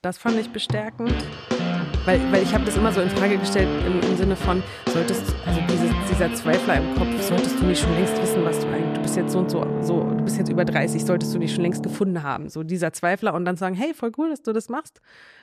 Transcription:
0.27 snare
0.69 mid tom
1.06 overdriven electric guitar D2 D3, kick, crash
1.18 overdriven electric guitar D2
1.32 crash
1.51 snare, crash
1.59 overdriven electric guitar F2 F3
1.74 crash
1.80 overdriven electric guitar D2
1.94 kick, crash
2.10 overdriven electric guitar C3 C4
2.15 kick, crash
2.33 overdriven electric guitar D2, snare, crash
2.44 overdriven electric guitar F2 F3
2.54 overdriven electric guitar C3 C4, kick, crash
2.63 overdriven electric guitar D2 D3
2.76 kick, crash
2.85 overdriven electric guitar F2 F3
2.96 muted overdriven electric guitar stroke, crash
3.05 overdriven electric guitar G2 G3
3.17 snare, crash
3.39 crash
3.57 overdriven electric guitar D2 D3, kick, crash
3.79 overdriven electric guitar F2 F3, kick, crash
4.01 overdriven electric guitar D2 D3, snare, crash
4.10 overdriven electric guitar D2
4.22 overdriven electric guitar D2, kick, crash
4.31 muted overdriven electric guitar stroke
4.40 overdriven electric guitar G2 G3, kick
4.45 crash
4.51 overdriven electric guitar G2
4.67 crash
4.87 snare, crash
4.95 overdriven electric guitar A#2 A#3
5.07 crash
5.15 overdriven electric guitar G2
5.29 kick, crash
5.46 overdriven electric guitar F2 F3, kick, crash
5.69 overdriven electric guitar G2, snare, crash
5.80 overdriven electric guitar A#2 A#3
5.91 overdriven electric guitar F3 F4, kick, crash
6.01 overdriven electric guitar G2 G3
6.12 kick, crash
6.22 overdriven electric guitar A#2 A#3
6.34 muted overdriven electric guitar stroke, crash
6.45 overdriven electric guitar C3 C4
6.53 snare, crash
6.75 kick, crash
6.95 overdriven electric guitar A#2 A#3, kick, crash
7.17 overdriven electric guitar G2 G3, crash
7.29 overdriven electric guitar A#2 A#3
7.38 overdriven electric guitar C3 C4, snare, crash
7.61 overdriven electric guitar D3 D4, kick, crash
7.81 overdriven electric guitar D2 A2 D3 A3 F#4, kick, crash

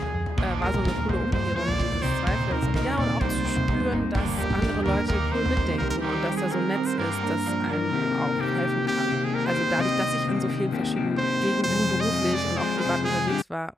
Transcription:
Already playing: trumpet G#4
0.02 floor tom
0.14 picked electric bass F2
0.26 floor tom
0.36 picked electric bass A#1, clean electric guitar A#2, overdriven electric guitar F3 G#3 D4, kick, floor tom
0.60 overdriven electric guitar F3 G#3, clean electric guitar G#4, floor tom
0.64 trumpet A#4
0.73 picked electric bass A#1, floor tom, mid tom
0.83 overdriven electric guitar F3 G#3, clean electric guitar D4, kick
0.87 snare
0.98 floor tom
1.07 picked electric bass A#1, overdriven electric guitar F3 G#3, clean electric guitar A#3, trumpet C5, floor tom
1.31 picked electric bass G2, clean electric guitar F3, overdriven electric guitar F3 G#3, trumpet C5, kick, floor tom
1.56 overdriven electric guitar F3 G#3, clean electric guitar A#3, trumpet D5
1.67 picked electric bass A#1, floor tom
1.78 overdriven electric guitar F3 G#3, clean electric guitar F3, kick
1.92 floor tom
2.02 picked electric bass C2, clean electric guitar C3, overdriven electric guitar C4 D#4 G4, trumpet C5
2.26 picked electric bass A#2, clean electric guitar C3, overdriven electric guitar C4 D#4 G4, trumpet C5, kick, floor tom
2.50 overdriven electric guitar C4 D#4, clean electric guitar A#4, trumpet A#4, floor tom
2.62 picked electric bass C2, floor tom, mid tom
2.74 overdriven electric guitar C4 D#4, clean electric guitar D#4, trumpet A#4, kick, snare
2.87 floor tom
2.98 picked electric bass A#2, clean electric guitar A#3, overdriven electric guitar C4 D#4, trumpet D5, floor tom
3.21 picked electric bass C2, clean electric guitar G3, overdriven electric guitar C4 D#4, trumpet C5, kick, floor tom
3.45 clean electric guitar A#3, overdriven electric guitar C4 D#4
3.56 picked electric bass C3, floor tom
3.68 clean electric guitar G3, overdriven electric guitar C4 D#4, kick
3.80 floor tom
3.91 picked electric bass G#1, overdriven electric guitar C4 D#4, clean electric guitar D#4
4.15 picked electric bass G1, clean electric guitar G2, overdriven electric guitar A#3 D4 G4, kick, floor tom
4.39 overdriven electric guitar A#3 D4, trumpet G4, clean electric guitar A#4, floor tom
4.50 picked electric bass G1, floor tom, mid tom
4.62 overdriven electric guitar A#3 D4, clean electric guitar D4, kick, snare
4.74 floor tom
4.84 picked electric bass D2, overdriven electric guitar A#3 D4, clean electric guitar A#3, trumpet A#4, floor tom
5.08 picked electric bass D#2, clean electric guitar D#3, overdriven electric guitar A#3 D#4 G4, trumpet A#4, kick, floor tom
5.32 overdriven electric guitar A#3 D#4, clean electric guitar C4, trumpet C5
5.45 picked electric bass D#2, floor tom
5.56 clean electric guitar G3, overdriven electric guitar A#3 D#4, kick
5.69 floor tom
5.78 picked electric bass C2, overdriven electric guitar A#3 D#4, trumpet A#4
5.82 clean electric guitar G4
5.90 trumpet A#4
6.01 clean electric guitar D#3, overdriven electric guitar G3 C4 D#4, trumpet G4
6.28 overdriven electric guitar G3 C4, clean electric guitar A#4
6.37 trumpet G#4
6.51 overdriven electric guitar G3 C4, clean electric guitar G4, trumpet A#4
6.74 overdriven electric guitar G3 C4, clean electric guitar C4
6.86 trumpet C5
6.98 clean electric guitar G2, overdriven electric guitar A#3 D4 G4, trumpet A#4
7.22 clean electric guitar A#3, overdriven electric guitar A#3 D4
7.46 clean electric guitar F3, overdriven electric guitar A#3 D4
7.70 overdriven electric guitar A#3 D4, clean electric guitar D4, trumpet A#4
7.91 clean electric guitar C3 D#3 A#3 C4 G4
8.14 clean electric guitar A#3 C4 G4
8.38 clean electric guitar C3 D#3 A#3 C4 G4, trumpet G4
8.61 clean electric guitar A#3 C4 G4
8.84 clean electric guitar D#3 A#3 C4 G4, trumpet G4
9.07 clean electric guitar C3 D#3 A#3 C4 G4
9.24 trumpet G#4
9.30 clean electric guitar D#3 A#3 C4 G4
9.35 trumpet A#4
9.46 trumpet C5
9.54 clean electric guitar A#3 C4 G4
9.78 clean electric guitar C3 D#3 A#3 C4 G4, trumpet D#5
10.01 clean electric guitar A#3 C4 G4
10.26 clean electric guitar C3 D#3 A#3 C4 G4
10.50 clean electric guitar A#3 C4 G4
10.71 clean electric guitar D#3 A#3 C4 G4
10.96 clean electric guitar C3 D#3 A#3 C4 G4
11.18 clean electric guitar D#3 A#3, trumpet C5
11.22 clean electric guitar C4 G4
11.42 clean electric guitar A#3 C4 G4
11.64 clean electric guitar F2 C3 F3, trumpet C5
11.68 clean electric guitar G#3 C4 G#4
11.87 clean electric guitar F3 G#3 C4 G#4
12.00 trumpet D#5
12.11 clean electric guitar F2 C3 F3 G#3 C4 G#4
12.34 clean electric guitar G#3 C4 G#4, trumpet D5
12.39 clean electric guitar F3
12.58 clean electric guitar F3 G#3, trumpet C5
12.62 clean electric guitar C4 G#4
12.77 trumpet A#4 C5
12.83 clean electric guitar F2 C3 F3 G#3 C4 G#4
13.04 clean electric guitar F3, trumpet G#4
13.08 clean electric guitar G#3 C4 G#4
13.28 clean electric guitar G2 G3 C4 D4 G4, trumpet G4
13.32 clean electric guitar D3

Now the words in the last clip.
äh, war so eine coole Umkehrung dieses Zweifels. Ja, und auch zu spüren, dass andere Leute cool mitdenken und dass da so ein Netz ist, das einem auch helfen kann. Also dadurch, dass ich an so vielen verschiedenen Gegenden beruflich und auch privat unterwegs war